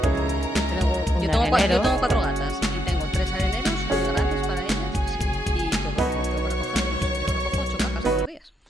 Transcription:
0.03 C#2 C#3 E3 G#3 D#4 E4 G#4 A#4 C#5 D#5 A#5, kick, closed hi-hat
0.17 closed hi-hat
0.29 closed hi-hat
0.43 closed hi-hat
0.55 C#2, snare, clap, closed hi-hat
0.69 closed hi-hat
0.81 C#2, kick, closed hi-hat
0.94 closed hi-hat
1.07 C#2, kick, closed hi-hat
1.20 closed hi-hat
1.33 C#2 G#4 G#5, kick, closed hi-hat
1.45 closed hi-hat
1.58 C#2, snare, clap, closed hi-hat
1.72 closed hi-hat
1.84 F1 D#4 E4 G#4 C#5, kick, snare, open hi-hat
1.98 closed hi-hat
2.09 F#1 C#3 F#3 C#4 F#4 G#4 C#5 F#5, kick, closed hi-hat
2.24 closed hi-hat
2.36 closed hi-hat
2.50 closed hi-hat
2.62 F#1, snare, clap, closed hi-hat
2.88 F#1, kick, closed hi-hat
3.01 closed hi-hat
3.13 F#1, kick, closed hi-hat
3.27 closed hi-hat
3.40 F#1, kick, closed hi-hat
3.53 closed hi-hat
3.65 F#1, snare, clap, closed hi-hat
3.90 F1 C#4 F#4 G#4 C#5, snare, open hi-hat
4.05 closed hi-hat
4.16 F#1 C#4 F#4 G#4 C#5, kick, closed hi-hat
4.31 closed hi-hat
4.43 closed hi-hat
4.57 closed hi-hat
4.68 F#1, snare, clap, closed hi-hat
4.95 F#1 G#4 G#5, kick, closed hi-hat
5.08 closed hi-hat
5.20 F#1, kick, closed hi-hat
5.33 closed hi-hat
5.47 F#1, kick, closed hi-hat
5.59 closed hi-hat
5.72 F#1, snare, clap, closed hi-hat
5.98 B1 B2 D#3 B3 D#4 F#4 B4 C#5 C#6, kick, snare, open hi-hat
6.12 closed hi-hat
6.24 closed hi-hat
6.37 closed hi-hat
6.50 closed hi-hat
6.63 closed hi-hat
6.75 B1, snare, clap, closed hi-hat
7.02 B1, kick, closed hi-hat
7.15 closed hi-hat
7.28 B1, kick, closed hi-hat
7.40 closed hi-hat
7.53 B1, kick, closed hi-hat
7.66 closed hi-hat
7.79 B1, snare, clap, closed hi-hat
8.04 G1 B3 D#4 F#4 B4, snare, open hi-hat
8.19 closed hi-hat

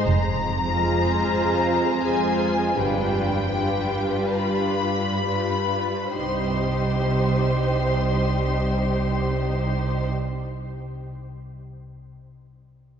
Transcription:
0.05 F1 F2 A#5
0.68 G#3 F4 G#4 C5
1.34 F2
2.02 G#3 F4 G#4 C5 G#5
2.76 G1 G2 G3 D4 F4 B4 G5
3.55 G3 D4 F4 B4
4.37 G2 B5
5.25 G3 D4 F4 B4
6.17 C2 C3 G3 D#4 G4 C5 C6

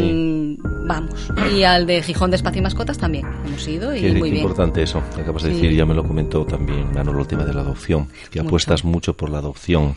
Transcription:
0.59 F3
0.65 F1 C3 F3 G#3 D#4 F6, kick, closed hi-hat
0.70 G#4
0.87 G#6, closed hi-hat
0.94 closed hi-hat
1.01 closed hi-hat
1.08 closed hi-hat
1.29 F1 F6, kick, closed hi-hat
1.51 clap, closed hi-hat
1.73 G6, closed hi-hat
1.94 G#6, closed hi-hat
2.16 C2 A#6, kick, closed hi-hat
2.32 C3
2.38 G3 A#3 C7, closed hi-hat
2.43 D#4
2.59 C2 C7, kick, open hi-hat
2.81 closed hi-hat
3.02 C2 A#6, kick, closed hi-hat
3.24 D7, clap, closed hi-hat
3.45 C7, closed hi-hat
3.67 closed hi-hat
3.89 G#6, closed hi-hat
3.96 closed hi-hat
4.03 A#3, closed hi-hat
4.10 A#1 D#3 G#3 F4 G#4 A#6, kick, closed hi-hat
4.16 D#5
4.32 C7, closed hi-hat
4.39 closed hi-hat
4.46 closed hi-hat
4.53 G#1, closed hi-hat
4.75 A#1 G#6, kick, closed hi-hat
4.97 clap, closed hi-hat
5.18 A#6, closed hi-hat
5.40 C7, closed hi-hat
5.61 D#1 D7, kick, closed hi-hat
5.77 D#3
5.83 C3 G3 C4 D#4 D#7, closed hi-hat
5.88 G4
5.94 D#2
6.04 D#1 D#7, kick, open hi-hat
6.26 closed hi-hat
6.48 D#1 C7, kick, closed hi-hat
6.69 D#7, clap, closed hi-hat
6.91 A#6, closed hi-hat
7.13 G6
7.34 F1 C3 F3 G#3 D#4 G#4 F6, kick, crash

